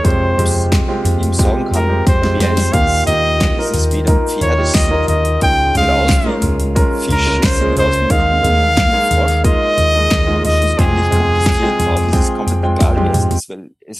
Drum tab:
HH |o-o-o-ooo-o-o-oo|o-o-o-ooo-o-o-oo|o-o-o-ooo-o-o-oo|o-o-o-ooo-o-o-oo|
CP |----x-----------|----x-------x---|----x-------x---|----x-------x---|
SD |----o-------oooo|----o-------o---|----o-------o---|----o-------o---|
T1 |----------------|----------------|----------------|----------------|
T2 |----------------|----------------|----------------|----------------|
FT |--o---o---------|--o---o---o---o-|--o---o---o---o-|--o---o---o---o-|
BD |o---o---o---o---|o---o---o---o---|o---o---o---o---|o---o---o---o---|

HH |o-o-o-ooo-o-o-oo|
CP |----x-----------|
SD |----o-------o---|
T1 |-------------o--|
T2 |--------------o-|
FT |--o---o--------o|
BD |o---o---o---o---|